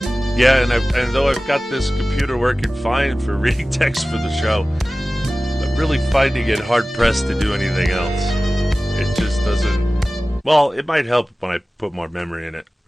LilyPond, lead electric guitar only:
\new Staff \with { instrumentName = "Lead electric guitar" } { \time 6/8 \key g \minor \tempo 4. = 46 d''8 c''8 bes'8 a'4 r8 | r4. f''8 d''8 c''8 | d''4 ees''8 d''8 bes'8 d''8 | f''8 ees''8 d''4 c''8 d''8 | }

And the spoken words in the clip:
Yeah, and I've, and though I've got this computer working fine for reading text for the show, I'm really finding it hard pressed to do anything else. It just doesn't. Well, it might help when I put more memory in it.